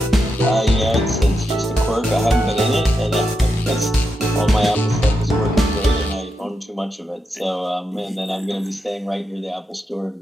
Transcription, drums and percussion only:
0.00 closed hi-hat
0.13 kick, snare, long guiro
0.40 high tom, short guiro
0.67 kick, mid tom, short guiro
0.82 mid tom
0.94 floor tom
1.09 floor tom
1.22 kick, closed hi-hat, long guiro
1.49 closed hi-hat
1.64 closed hi-hat
1.76 kick, closed hi-hat, short guiro
2.04 cross-stick, closed hi-hat, short guiro
2.19 closed hi-hat
2.30 kick, closed hi-hat, long guiro
2.58 cross-stick, closed hi-hat, short guiro
2.73 closed hi-hat
2.85 kick, closed hi-hat, short guiro
3.13 cross-stick, closed hi-hat
3.28 closed hi-hat
3.39 kick, closed hi-hat, long guiro
3.66 cross-stick, closed hi-hat
3.81 closed hi-hat
3.94 kick, closed hi-hat, short guiro
4.21 cross-stick, closed hi-hat, short guiro
4.36 closed hi-hat
4.48 kick, snare, long guiro
4.63 snare
4.76 short guiro
4.90 high tom
5.02 kick, mid tom, short guiro
5.30 floor tom
5.45 floor tom
5.57 kick, snare, long guiro
5.84 kick, crash, long guiro

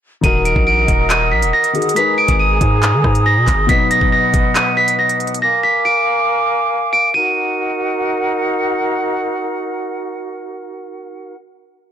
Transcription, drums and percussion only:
0.24 kick, closed hi-hat
0.45 closed hi-hat
0.56 kick
0.88 kick, closed hi-hat
1.10 clap, closed hi-hat
1.42 closed hi-hat
1.64 closed hi-hat
1.75 closed hi-hat
1.82 closed hi-hat
1.89 closed hi-hat
1.96 closed hi-hat
2.28 kick, closed hi-hat
2.61 kick, closed hi-hat
2.83 clap, closed hi-hat
3.04 kick, cross-stick
3.15 closed hi-hat
3.47 kick, clap, closed hi-hat
3.69 kick, closed hi-hat
3.91 closed hi-hat
4.01 kick
4.34 kick, closed hi-hat
4.55 clap, closed hi-hat
4.88 closed hi-hat
5.09 closed hi-hat
5.20 closed hi-hat
5.27 closed hi-hat
5.34 closed hi-hat

